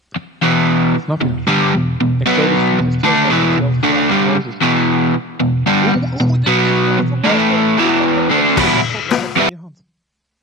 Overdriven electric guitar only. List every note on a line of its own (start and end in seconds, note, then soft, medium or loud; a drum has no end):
0.16 muted overdriven electric guitar stroke medium
0.42 0.94 E2 medium
0.42 0.95 B2 medium
0.42 0.95 E3 medium
0.95 muted overdriven electric guitar stroke medium
1.21 1.42 E2 medium
1.21 1.42 B2 medium
1.47 1.73 G2 medium
1.47 1.73 D3 medium
1.47 1.74 G3 medium
1.75 1.95 E2 medium
1.75 1.95 B2 medium
2.01 2.21 E2 medium
2.01 2.21 B2 medium
2.26 2.78 B2 medium
2.26 2.78 F#3 loud
2.26 2.79 B3 loud
2.78 3.00 E2 medium
2.78 3.00 B2 medium
3.03 3.30 D3 medium
3.03 3.30 A3 medium
3.03 3.31 D4 medium
3.29 3.56 E2 medium
3.29 3.56 B2 loud
3.29 3.57 E3 loud
3.57 3.78 E2 medium
3.57 3.78 B2 medium
3.83 4.09 D3 medium
3.83 4.09 A3 medium
3.83 4.10 D4 medium
4.09 4.35 G2 medium
4.09 4.36 D3 medium
4.09 4.36 G3 medium
4.35 muted overdriven electric guitar stroke medium
4.61 5.13 E2 medium
4.61 5.14 B2 medium
4.61 5.14 E3 medium
5.14 muted overdriven electric guitar stroke medium
5.40 5.62 E2 medium
5.40 5.62 B2 medium
5.66 5.92 G2 loud
5.66 5.93 D3 medium
5.66 5.93 G3 loud
5.93 6.15 E2 medium
5.93 6.15 B2 medium
6.20 6.41 E2 medium
6.20 6.41 B2 medium
6.47 6.98 B2 medium
6.47 6.99 F#3 medium
6.47 6.99 B3 loud
6.99 7.20 E2 medium
6.99 7.20 B2 medium
7.24 7.77 A2 medium
7.24 7.78 E3 medium
7.24 7.78 A3 loud
7.78 8.30 E2 medium
7.78 8.29 B2 medium
7.78 8.30 E3 loud
8.30 8.56 D3 medium
8.30 8.57 A3 medium
8.30 8.57 D4 medium
8.56 8.78 E2 medium
8.56 8.79 B2 medium
8.56 8.79 E3 loud
8.56 8.79 G3 loud
8.56 8.80 B3 medium
8.56 8.80 E4 loud
9.36 9.49 E2 medium
9.36 9.49 B2 medium
9.36 9.49 E3 medium
9.36 9.49 G3 medium
9.36 9.49 B3 loud
9.36 9.49 E4 medium